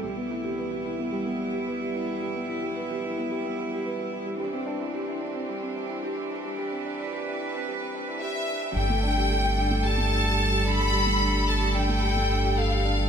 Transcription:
<<
  \new Staff \with { instrumentName = "Violin section" } { \time 4/4 \key g \mixolydian \tempo 4 = 110 r1 | r1 | r1 | r2. e''4 |
g''2 a''4. b''8~ | b''4 a''8 g''4. f''4 | }
  \new Staff \with { instrumentName = "Felt piano" } { \time 4/4 \key g \mixolydian g16 b16 e'16 g'16 b'16 g'16 e'16 b16 g16 b16 e'16 g'16 b'16 g'16 e'16 g16 | g16 b16 e'16 g'16 b'16 g'16 e'16 b16 g16 b16 e'16 g'16 b'16 g'16 e'16 g16 | g16 c'16 d'16 e'16 g'16 e'16 d'16 c'16 g16 c'16 d'16 e'16 g'16 e'16 d'16 g16 | g16 c'16 d'16 e'16 g'16 e'16 d'16 c'16 g16 c'16 d'16 e'16 g'16 e'16 d'16 g16 |
g16 a16 d'16 g'16 a'16 r16 d'16 a16 g16 a16 d'16 g'16 a'16 g'16 d'16 g16 | g16 a16 d'16 g'16 a'16 g'16 d'16 a16 g16 a16 d'16 g'16 a'16 g'16 d'16 g16 | }
  \new Staff \with { instrumentName = "String section" } { \time 4/4 \key g \mixolydian << { <g e'>1~ | <g e'>1 | <e d'>1~ | <e d'>1 |
<g a'>1~ | <g a'>1 | } \\ { b1~ | b1 | c'1 | b'1 |
d'1~ | d'1 | } >> }
  \new Staff \with { instrumentName = "Analog synth bass" } { \clef bass \time 4/4 \key g \mixolydian b,,1~ | b,,1 | c,1~ | c,1 |
g,,1~ | g,,1 | }
>>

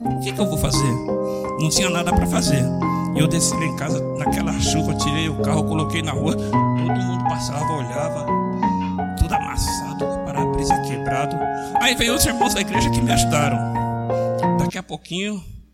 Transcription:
<<
  \new Staff \with { instrumentName = "Felt piano" } { \time 6/8 \key des \major \tempo 4. = 58 << { r4 c'''4 r4 | r4 c'''4 r4 | r4 des'''4 r4 | b''4 r2 |
bes''4 r2 | aes''4 r2 | bes''4 r2 | } \\ { g''8 ees''4 c''8 c'''8 c''8 | aes''8 ees''4 c''8 c'''8 c''8 | aes''8 f''4 des''8 des'''8 des''8 | r8 fis''8 aes''8 b''8 d''8 b''8 |
r8 ges''8 aes''8 bes''8 des''8 bes''8 | r8 f''8 ges''8 aes''8 des''8 aes''8 | r8 f''8 ges''8 bes''8 c''8 bes''8 | } >> }
  \new Staff \with { instrumentName = "Felt piano" } { \clef bass \time 6/8 \key des \major c8 g8 ees'8 g4 g8 | f,8 c8 ees'8 c4 c8 | des,8 aes,4 aes,4 aes,8 | b,2~ b,8 fis8 |
ges,2~ ges,8 des8 | des2~ des8 aes8 | bes,2~ bes,8 f8 | }
>>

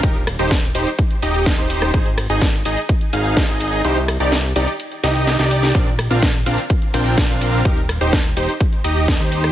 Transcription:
<<
  \new Staff \with { instrumentName = "Supersaw synth" } { \time 4/4 \key ees \major \tempo 4 = 126 <ees' g' bes'>16 r8 <ees' g' c''>16 r8 <ees' g' c''>16 r8. <ees' g' ees''>8. <ees' g' c''>8. | <ees' aes'>16 r8 <ees' aes' ees''>16 r8 <ees' aes' ees''>16 r8. <ees' aes' f''>8. <ees' aes' ees''>8. | <ees' g' c''>16 r8 <ees' g' d''>16 r8 <ees' g' d''>16 r8. <ees' g' ees''>8. <ees' g' d''>8. | <c' d' f' bes' d''>16 r8 <c' d' f' bes' f''>16 r8 <c' d' f' bes' f''>16 r8. <c' d' f' bes' g''>8. <c' d' f' bes' f''>8. |
<g' bes'>16 r8 <ees' g' c''>16 r8 <ees' g' c''>16 r8. <ees' g' ees''>8. <ees' g' c''>8. | }
  \new Staff \with { instrumentName = "Analog synth bass" } { \clef bass \time 4/4 \key ees \major r8. ees,,8. ees,,16 r8. ees,,8. ees,,8. | r8. aes,,8. aes,,16 r8. aes,,8. aes,,8. | c,8. c,8. c,16 r8. c,8. c,8. | r8. bes,,8. bes,,16 r8. bes,,8. bes,,8. |
r8. ees,,8. ees,,16 r8. ees,,8. ees,8. | }
  \new DrumStaff \with { instrumentName = "Drums" } \drummode { \time 4/4 <hh bd cymr>16 hh16 <hho cymr ss>16 hh16 <hh bd cymr sn>8 <hho cymr>16 hh16 <hh bd cymr>16 hh16 <hho cymr>16 hh16 <hh bd cymr sn>16 hh16 <hho cymr>16 <hh ss>16 | <hh bd cymr>16 hh16 <hho cymr ss>16 hh16 <hh bd cymr sn>8 <hho cymr>16 hh16 <hh bd cymr>16 hh16 <hho cymr>16 hh16 <hh bd cymr sn>16 hh16 <hho cymr>16 hh16 | <hh cymr>16 hh16 <hho cymr ss>16 hh16 <hh cymr sn>8 <hho cymr>16 hh16 <hh cymr>16 hh16 <hho cymr sn>16 hh16 <hh cymr sn>16 <hh sn>16 <hho cymr>16 <hh sn>16 | <hh bd cymr>16 hh16 <hho cymr ss>16 hh16 <hh bd cymr sn>8 <hho cymr>16 hh16 <hh bd cymr>16 hh16 <hho cymr>16 hh16 <hh bd cymr sn>16 hh16 <hho cymr>16 hh16 |
<hh bd cymr>16 hh16 <hho cymr ss>16 hh16 <hh bd cymr sn>8 <hho cymr>16 hh16 <hh bd cymr>16 hh16 <hho cymr>16 hh16 <hh bd cymr sn>16 hh16 <hho cymr>16 <hh ss>16 | }
>>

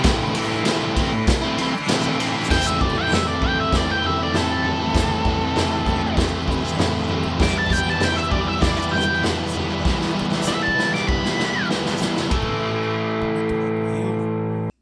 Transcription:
<<
  \new Staff \with { instrumentName = "Lead electric guitar" } { \time 4/4 \key a \minor \tempo 4 = 98 r1 | g''16 e''16 d''16 g''16 e''16 d''16 g''16 e''16 d''16 g''16 e''16 d''16 a'4~ | a'2 r2 | d'''16 a''16 g''16 a''16 g''16 e''16 d''16 e''16 d''8 g''8 r4 |
r4 e''16 a''8 d'''16 b''4 r4 | r1 | }
  \new Staff \with { instrumentName = "Overdriven electric guitar" } { \time 4/4 \key a \minor <a, e a c' e'>8 <e a c' e'>8 <a, e a c' e'>8 <e a c' e'>8. <a c' e'>16 <e a c' e'>8 <a, e a c' e'>8 <e a c' e'>16 <a c' e'>16 | <a, e a c' e'>8 <e a c' e'>16 <a c' e'>16 <a, e a c' e'>8 <e a c' e'>8 <e a c' e'>16 <a c' e'>16 <e a c' e'>16 <a c' e'>16 <a, e a c' e'>8 <e a c' e'>16 <a c' e'>16 | <a, e a c' e'>8 <e a c' e'>16 <a c' e'>16 <a, e a c' e'>8 <e a c' e'>8 <e a c' e'>16 <a c' e'>16 <e a c' e'>16 <a c' e'>16 <a, e a c' e'>8 <e a c' e'>16 <a c' e'>16 | <e g b e'>8 <e g b e'>16 <g b e'>16 <e g b e'>8 <e g b e'>8 <e g b e'>16 <g b e'>16 <e g b e'>16 <g b e'>16 <e g b e'>8 <e g b e'>16 <g b e'>16 |
<e g b e'>8 <e g b e'>16 <g b e'>16 <e g b e'>8 <e g b e'>8 <e g b e'>16 <g b e'>16 <e g b e'>16 <g b e'>16 <e g b e'>8 <e g b e'>16 <g b e'>16 | <a, e a>1 | }
  \new DrumStaff \with { instrumentName = "Drums" } \drummode { \time 4/4 <bd cymr sn>8 cymr8 <cymr sn>8 <bd cymr>8 <bd cymr sn>8 cymr8 <cymr sn>8 cymr8 | <cymc bd sn tomfh>8 <bd tomfh>8 <sn tomfh>8 <bd tomfh>8 <bd sn tomfh>8 tomfh8 <sn tomfh>8 tomfh8 | <bd sn tomfh>8 <bd tomfh>8 <sn tomfh>8 <bd tomfh>8 <bd sn tomfh>8 <bd tomfh>8 <sn tomfh>8 tomfh8 | <bd sn tomfh>8 <bd tomfh>8 <sn tomfh>8 <bd tomfh>8 <bd sn tomfh>8 tomfh8 <sn tomfh>8 tomfh8 |
<bd sn>16 sn8 sn16 sn8 sn16 sn16 bd16 sn16 sn8 sn16 sn16 sn16 sn16 | <bd rb>4 r4 r4 r4 | }
>>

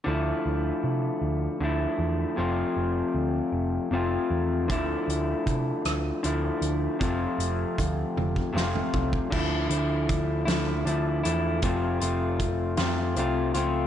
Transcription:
<<
  \new Staff \with { instrumentName = "Clean electric guitar" } { \time 6/8 \key d \minor \tempo 4. = 52 <d f a e'>2 <d f a e'>4 | <f, c f a c' f'>2 <f, c f a c' f'>4 | <d f a e'>2 <d f a e'>4 | <f, c f a c' f'>2 <f, c f a c' f'>4 |
<d f a e'>8 <f a e'>4 <d f a e'>8 <d f a e'>8 <f a e'>8 | <f, c f a c' f'>8 <f a c' f'>4 <f, c f a c' f'>8 <f a c' f'>8 <f a c' f'>8 | }
  \new Staff \with { instrumentName = "Picked electric bass" } { \clef bass \time 6/8 \key d \minor d,8 d,8 c8 d,8 d,8 e,8 | f,,8 f,,8 d,8 f,,8 f,,8 e,8 | d,8 d,8 c8 d,8 d,8 d,8 | f,,8 f,,8 d,8 f,,8 f,,8 c,8 |
d,8 d,8 d,8 d,8 d,8 e,8 | f,,8 f,,8 f,,8 f,8 c,8 cis,8 | }
  \new DrumStaff \with { instrumentName = "Drums" } \drummode { \time 6/8 r4. r4. | r4. r4. | <hh bd>8 hh8 <hh bd>8 <hh ss>8 hh8 hh8 | <hh bd>8 hh8 <hh bd>8 tommh16 bd16 sn16 toml16 bd16 bd16 |
<cymc bd>8 hh8 <hh bd>8 <hh sn>8 hh8 hh8 | <hh bd>8 hh8 <hh bd>8 <hh sn>8 hh8 hh8 | }
>>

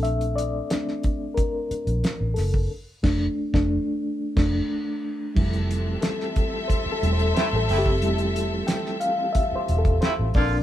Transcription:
<<
  \new Staff \with { instrumentName = "String section" } { \time 4/4 \key f \major \tempo 4 = 90 r1 | r1 | <c' a' e''>1~ | <c' a' e''>2.~ <c' a' e''>8 r8 | }
  \new Staff \with { instrumentName = "Reed electric piano" } { \time 4/4 \key f \major e''8 d''4. bes'4. a'8 | r8 <a d'>8 r16 <a d'>8 r8. <a d'>8 r4 | r4 a'4 \tuplet 3/2 { c''8 a'8 c''8 c''8 a'8 g'8~ } | g'8 r8 g''8 f''8 \tuplet 3/2 { e''8 c''8 a'8 } c''8 d''8 | }
  \new Staff \with { instrumentName = "Reed electric piano" } { \time 4/4 \key f \major <a c' d'>4 <a c' d'>8 r2 r8 | r1 | <g a e'>2~ <g a e'>8 <g a e'>8 r4 | <g a e'>8 r2. <bes c' d'>8 | }
  \new Staff \with { instrumentName = "Horn section" } { \time 4/4 \key f \major r1 | r1 | r2. <c a e'>16 r16 <c a e'>8 | r2. <c a e'>16 r16 <d bes f'>8 | }
  \new Staff \with { instrumentName = "Tonewheel organ" } { \clef bass \time 4/4 \key f \major r1 | r1 | <e f c' g' a'>1~ | <e f c' g' a'>2.~ <e f c' g' a'>8 <bes, f d'>8 | }
  \new Staff \with { instrumentName = "Fingered electric bass" } { \clef bass \time 4/4 \key f \major bes,,4 r4. r16 bes,,16 r16 a,,16 ges,,8 | r8 f,,8 r16 f,,8 r8. f,,8 r4 | f,,4 r4. e,,8 r16 a,,16 ges,,8 | f,,4 r4. e,,8 r16 a,,16 bes,,8 | }
  \new DrumStaff \with { instrumentName = "Drums" } \drummode { \time 4/4 hh16 hh16 hh8 <hh sn>16 sn16 <hh bd>8 <hh bd>8 hh16 hh16 <hh sn>8 <hho sn>16 bd16 | r8 <cymc bd sn>8 r16 <bd sn>8. r8 <cymc bd sn>8 r4 | <cymc bd>16 hh16 hh8 <hh sn>16 sn16 <hh bd>8 <hh bd>8 hh16 hh16 <hh sn>8 <hho sn>16 bd16 | hh16 hh16 hh8 <hh sn>16 sn16 hh8 <hh bd>8 hh16 <hh bd>16 <hh sn>8 <hho bd sn>8 | }
>>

